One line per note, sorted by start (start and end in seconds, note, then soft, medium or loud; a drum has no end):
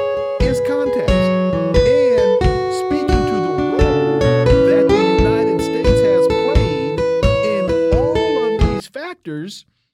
0.00 0.37 E3 medium
0.00 0.15 G#4 medium
0.00 0.40 C#5 loud
0.17 0.84 G#4 soft
0.40 1.05 E3 medium
0.40 1.08 B4 medium
0.40 kick medium
0.86 1.75 G#4 soft
1.08 1.52 F#3 medium
1.08 1.74 C#5 medium
1.08 kick medium
1.53 1.78 E3 medium
1.74 2.40 D3 medium
1.74 2.41 B4 loud
1.74 kick medium
2.18 2.34 A4 medium
2.41 3.08 F#4 medium
2.41 kick medium
2.45 3.08 D3 medium
2.91 3.57 D4 soft
3.09 4.21 F#4 medium
3.09 kick medium
3.15 3.78 D3 medium
3.58 4.48 D4 soft
3.79 4.49 A4 medium
3.79 kick medium
3.83 4.24 C#3 medium
4.21 4.50 B2 medium
4.21 4.46 C#5 loud
4.46 4.89 B4 loud
4.46 kick medium
4.51 5.14 A2 medium
4.51 8.62 E3 soft
4.51 7.22 C#4 medium
4.51 7.67 E4 soft
4.89 5.58 A4 loud
5.19 5.83 A2 medium
5.19 kick medium
5.59 5.84 A4 medium
5.84 6.28 B4 medium
5.84 kick medium
5.88 6.51 A2 medium
6.30 6.55 A4 medium
6.55 7.19 A2 medium
6.55 6.98 A4 medium
6.55 kick medium
6.98 7.22 B4 medium
7.23 7.88 A2 medium
7.23 7.69 C#5 loud
7.23 kick medium
7.68 8.58 E4 soft
7.68 8.15 B4 medium
7.92 8.55 A2 medium
7.92 kick medium
8.15 8.59 A4 medium
8.59 8.80 G#4 medium
8.59 kick medium
8.63 8.80 E3 medium
8.63 8.80 B3 soft
8.63 8.80 E4 soft